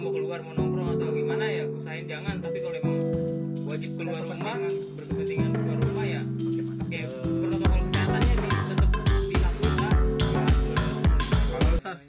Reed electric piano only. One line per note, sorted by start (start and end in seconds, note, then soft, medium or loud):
0.00 0.54 D3 medium
0.00 0.54 G3 medium
0.00 0.55 B3 medium
0.00 0.55 F#4 medium
0.57 2.81 D3 medium
0.57 2.81 A3 medium
0.57 2.81 C4 medium
0.57 2.81 F#4 medium
2.83 5.35 D3 medium
2.83 5.35 G3 medium
2.83 5.36 B3 medium
2.83 5.36 E4 medium
5.37 7.61 C3 medium
5.37 7.61 G3 medium
5.37 7.62 A3 medium
5.37 7.62 E4 medium
7.64 8.04 D3 loud
7.64 8.05 G3 medium
7.64 8.05 B3 medium
7.64 8.05 F#4 loud
8.07 9.59 D3 medium
8.07 9.60 G3 medium
8.07 9.60 B3 medium
8.07 9.60 F#4 loud
9.62 9.88 D3 medium
9.62 9.88 A3 medium
9.62 9.88 C4 medium
9.62 9.88 F#4 loud
9.91 10.31 D3 loud
9.91 10.31 A3 medium
9.91 10.31 C4 medium
9.91 10.32 F#4 loud
10.34 11.79 D3 loud
10.34 11.79 A3 medium
10.34 11.79 C4 medium
10.34 11.79 F#4 loud